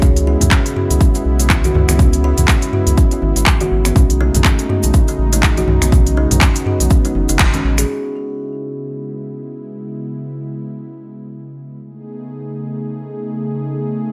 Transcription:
Already playing: C#3 G#3
0.02 C#2 B3 C#4 E4, kick, low conga, shaker
0.16 closed hi-hat, high conga, shaker
0.27 E4, muted conga
0.41 C#2, closed hi-hat, mid tom, high conga, low conga, shaker
0.51 C#4, finger snap, kick, clap, shaker
0.65 closed hi-hat, muted conga, shaker
0.76 F#4, mid tom
0.90 C#2, closed hi-hat, high conga, shaker
1.01 C#4, kick, shaker
1.15 E4, closed hi-hat, muted conga, shaker
1.25 B1
1.40 E4, closed hi-hat, shaker
1.50 finger snap, kick, clap, muted conga, shaker
1.64 F#4, closed hi-hat, high conga, shaker
1.75 C#2, mid tom, high conga
1.89 C#2 B3, finger snap, closed hi-hat, muted conga, high conga, shaker
1.99 C#4, kick, low conga, shaker
2.13 closed hi-hat, high conga, shaker
2.24 E4, muted conga
2.38 C#2, closed hi-hat, mid tom, high conga, low conga, shaker
2.48 C#4, finger snap, kick, clap, shaker
2.62 closed hi-hat, muted conga, shaker
2.73 F#4, mid tom
2.87 C#2, closed hi-hat, high conga, shaker
2.98 C#4, kick, shaker
3.11 E4, closed hi-hat, muted conga, shaker
3.22 G#1, high conga
3.36 G#1 E4, closed hi-hat, shaker
3.46 finger snap, kick, clap, muted conga, shaker
3.60 F#4, closed hi-hat, high conga, shaker
3.71 G#1
3.85 B3, finger snap, closed hi-hat, muted conga, high conga, shaker
3.96 B1 C#3 G#3 A3 C#4 D#4, kick, low conga, shaker
4.10 closed hi-hat, high conga, shaker
4.21 D#4, muted conga
4.34 B1, closed hi-hat, mid tom, high conga, low conga, shaker
4.45 C#4, finger snap, kick, clap, shaker
4.59 closed hi-hat, muted conga, shaker
4.69 F#4, mid tom
4.83 B1, closed hi-hat, high conga, shaker
4.94 C#4, kick, shaker
5.08 D#4, closed hi-hat, muted conga, shaker
5.19 A1
5.33 D#4, closed hi-hat, shaker
5.43 finger snap, kick, clap, muted conga, shaker
5.57 F#4, closed hi-hat, high conga, shaker
5.67 B1, mid tom, high conga
5.82 B1 B3, finger snap, closed hi-hat, muted conga, high conga, shaker
5.92 B3 C#4, kick, low conga, shaker
6.07 closed hi-hat, high conga, shaker
6.17 D#4, muted conga
6.31 B1, closed hi-hat, mid tom, high conga, low conga, shaker
6.41 C#4, finger snap, kick, clap, shaker
6.55 closed hi-hat, muted conga, shaker
6.66 F#4, mid tom
6.80 B1, closed hi-hat, high conga, shaker
6.90 C#4, kick, shaker
7.05 D#4, closed hi-hat, muted conga, shaker
7.15 F#1, high conga
7.29 F#1 D#4, closed hi-hat, shaker
7.39 F#1, finger snap, kick, clap, muted conga, shaker
7.53 C#4, closed hi-hat, high conga, shaker
7.64 A1
7.78 G#4, finger snap, closed hi-hat, muted conga, high conga, shaker
7.89 C#3 G#3 B3 E4
11.83 C#3 A3 B3 D#4 G#4

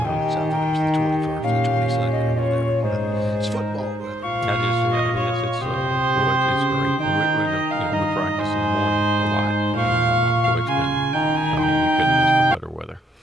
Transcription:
0.05 D#3 D#4 G4 G5
0.51 D#4 A#4 G5
0.99 G4
1.44 A#2 C#4 F5
2.12 D#5
2.36 C#4 F4 C#5 D#5
2.83 G#2 D#4 G#4 C5
3.30 G#4
3.54 A#4
3.77 G#4
4.02 C5
4.23 A#2 F4 F5 C#6
4.93 D#5
5.15 F4 C#5 C#6
5.61 C3 G4 C5 D#6
6.55 C#3
7.00 D#3 D#4 G5 A#5
7.47 D#5
7.71 F5
7.92 G2 D#4 D#5 A#5
8.38 G#2 D#4 C5 G#5
9.76 A#2 F4 F5 C#6
10.44 F5
10.68 C#3 G#5 C6
11.13 D#3 D#4 G5 A#5
11.35 G#5
11.58 D#4 G5 C6
11.63 A#5
12.05 C3
12.51 A#2 F4 F5 C#6

